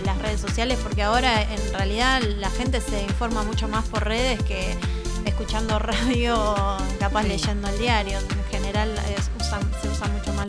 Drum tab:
RD |----------------|----------------|----------------|x-x-x-x-x-x-x-x-|
HH |x-oxx-oxx-oxx-ox|x-oxx-oxx-oxx-ox|x-oxx-oxx-oxx-ox|x-oxx-oxx-oxx-ox|
CP |--x-x-------x---|----x-------x---|--x-x-------x---|----x-------x---|
CG |-o--------------|----------o---o-|-o--------------|----------o---o-|
BD |o-o-o---o---o---|o---o---o---o---|o-o-o---o---o---|o---o---o---o---|

RD |x-x-x-x-x-x-x-x-|x-x-x-x-x-x-x-x-|
HH |x-oxx-oxx-oxx-ox|x-oxx-oxx-oxx-ox|
CP |--x-x-------x---|----x-------x---|
CG |-o--------------|----------o---o-|
BD |o-o-o---o---o---|o---o---o---o---|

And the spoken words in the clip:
las redes sociales, porque ahora en realidad la gente se informa mucho más por redes que escuchando radio capaz Sí. leyendo el diario. En general es- usan- se usan mucho más